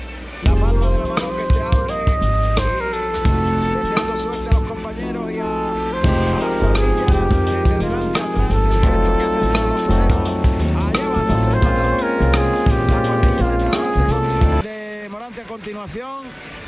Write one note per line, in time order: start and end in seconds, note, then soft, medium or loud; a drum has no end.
0.42 3.19 F3 medium
0.42 3.20 G3 soft
0.42 kick medium
0.46 0.93 F1 medium
0.46 3.22 C4 soft
0.46 3.23 D#4 soft
0.46 0.73 G#4 medium
0.46 closed hi-hat medium
0.51 3.24 G4 medium
0.68 0.85 A#4 medium
0.68 closed hi-hat soft
0.82 1.17 C5 medium
0.82 closed hi-hat medium
1.03 muted upright bass stroke soft
1.03 closed hi-hat soft
1.17 1.91 C5 medium
1.17 cross-stick medium
1.17 closed hi-hat medium
1.39 closed hi-hat soft
1.50 kick medium
1.50 closed hi-hat medium
1.72 kick medium
1.72 closed hi-hat soft
1.88 2.60 D#5 medium
1.88 closed hi-hat medium
2.07 muted upright bass stroke soft
2.07 kick medium
2.07 closed hi-hat soft
2.21 2.68 G#1 medium
2.21 closed hi-hat medium
2.43 closed hi-hat soft
2.57 2.82 C5 medium
2.57 cross-stick medium
2.57 closed hi-hat medium
2.77 2.95 A#4 medium
2.77 closed hi-hat soft
2.93 5.01 A4 medium
2.93 closed hi-hat medium
3.13 cross-stick soft
3.13 closed hi-hat soft
3.22 3.72 F1 medium
3.22 4.94 F3 medium
3.22 4.96 A3 medium
3.22 kick medium
3.26 4.97 C4 soft
3.26 4.98 D#4 soft
3.26 closed hi-hat medium
3.31 4.99 F#4 medium
3.47 closed hi-hat soft
3.62 closed hi-hat medium
3.83 muted upright bass stroke soft
3.83 closed hi-hat soft
3.96 cross-stick medium
3.96 closed hi-hat medium
4.19 closed hi-hat soft
4.33 closed hi-hat medium
4.52 kick medium
4.52 closed hi-hat soft
4.99 6.02 F3 soft
4.99 6.05 A3 soft
4.99 6.05 C4 soft
4.99 6.05 D#4 soft
5.03 6.06 F#4 soft
5.38 5.95 A4 medium
5.93 6.44 C5 medium
6.03 6.34 F1 medium
6.03 6.55 F3 medium
6.03 6.56 G#3 medium
6.03 6.57 C4 medium
6.03 6.57 D#4 medium
6.03 kick medium
6.03 crash medium
6.08 6.58 G4 medium
6.26 closed hi-hat soft
6.41 6.80 A#4 medium
6.41 closed hi-hat medium
6.60 6.90 G1 medium
6.60 7.23 F3 medium
6.60 7.24 G#3 medium
6.60 7.24 C4 medium
6.60 7.25 D#4 medium
6.60 closed hi-hat soft
6.65 7.26 G#4 medium
6.75 7.14 G#4 medium
6.75 cross-stick medium
6.75 closed hi-hat medium
6.97 closed hi-hat soft
7.08 7.27 F1 medium
7.08 7.80 G4 medium
7.08 kick medium
7.08 closed hi-hat medium
7.29 7.81 F2 medium
7.29 8.55 F3 medium
7.29 8.56 G#3 medium
7.29 8.57 C4 soft
7.29 8.57 D#4 medium
7.29 kick medium
7.29 closed hi-hat soft
7.34 8.58 A#4 medium
7.47 closed hi-hat medium
7.65 kick medium
7.65 closed hi-hat medium
7.80 8.08 F1 medium
7.80 8.19 F4 medium
7.80 closed hi-hat medium
8.01 closed hi-hat soft
8.15 8.48 G#4 medium
8.15 cross-stick medium
8.15 closed hi-hat medium
8.35 8.47 G1 medium
8.35 closed hi-hat soft
8.48 8.84 G1 medium
8.48 8.54 G#4 medium
8.48 closed hi-hat medium
8.53 10.70 A4 medium
8.71 cross-stick soft
8.71 closed hi-hat soft
8.82 9.12 F1 medium
8.82 9.81 F#3 medium
8.82 9.82 A3 medium
8.82 9.82 C4 medium
8.82 9.83 D#4 medium
8.82 kick medium
8.82 closed hi-hat medium
8.87 9.84 F4 medium
9.05 closed hi-hat soft
9.20 closed hi-hat medium
9.42 9.70 A1 medium
9.42 closed hi-hat soft
9.54 cross-stick medium
9.54 closed hi-hat medium
9.77 cross-stick soft
9.77 closed hi-hat soft
9.87 10.07 F1 medium
9.87 11.19 F#3 medium
9.87 11.19 A3 medium
9.87 11.20 C4 medium
9.87 11.21 D#4 medium
9.87 closed hi-hat medium
9.92 11.21 F#4 medium
10.10 10.59 F2 medium
10.10 kick medium
10.10 closed hi-hat soft
10.25 closed hi-hat medium
10.44 kick medium
10.44 closed hi-hat medium
10.59 10.87 D#2 medium
10.59 closed hi-hat medium
10.80 closed hi-hat soft
10.94 11.56 A4 medium
10.94 cross-stick medium
10.94 closed hi-hat medium
11.14 11.26 A#1 medium
11.14 closed hi-hat soft
11.26 11.57 A1 medium
11.26 11.60 F#3 medium
11.26 11.60 A3 medium
11.26 11.61 C4 medium
11.26 11.62 D#4 medium
11.26 closed hi-hat medium
11.31 11.62 F4 medium
11.51 12.04 C5 medium
11.51 closed hi-hat soft
11.62 11.91 A#1 medium
11.62 12.14 G#3 medium
11.62 12.14 A#3 medium
11.62 12.15 C4 medium
11.62 12.15 C#4 medium
11.62 kick loud
11.62 closed hi-hat medium
11.66 12.16 F4 medium
11.84 closed hi-hat soft
11.98 closed hi-hat medium
12.03 12.39 A#4 medium
12.18 12.49 C2 medium
12.18 12.81 G#3 medium
12.18 12.82 A#3 medium
12.18 12.83 C4 medium
12.18 12.83 C#4 medium
12.18 closed hi-hat soft
12.23 12.84 F4 medium
12.33 cross-stick loud
12.33 closed hi-hat medium
12.37 12.73 G#4 medium
12.56 closed hi-hat soft
12.66 12.85 A#1 medium
12.66 kick medium
12.66 closed hi-hat medium
12.71 13.43 G4 medium
12.88 13.28 A#2 medium
12.88 14.14 G#3 medium
12.88 14.15 A#3 medium
12.88 14.15 C4 medium
12.88 14.16 C#4 medium
12.88 kick medium
12.88 closed hi-hat soft
12.92 14.16 F4 medium
13.04 closed hi-hat medium
13.23 kick medium
13.23 closed hi-hat medium
13.38 13.67 A#1 medium
13.38 13.78 F4 medium
13.38 closed hi-hat medium
13.59 closed hi-hat soft
13.72 14.13 G#4 medium
13.72 cross-stick medium
13.72 closed hi-hat medium
13.93 14.06 C2 medium
13.93 closed hi-hat soft
14.08 14.36 C2 medium
14.08 14.61 A4 loud
14.08 closed hi-hat medium
14.30 closed hi-hat soft
14.41 14.61 D2 medium
14.41 14.61 F3 medium
14.41 14.61 A3 medium
14.41 14.61 C4 medium
14.41 14.61 D4 medium
14.41 kick loud
14.41 closed hi-hat medium
14.45 14.52 D#4 medium
14.52 14.61 E4 medium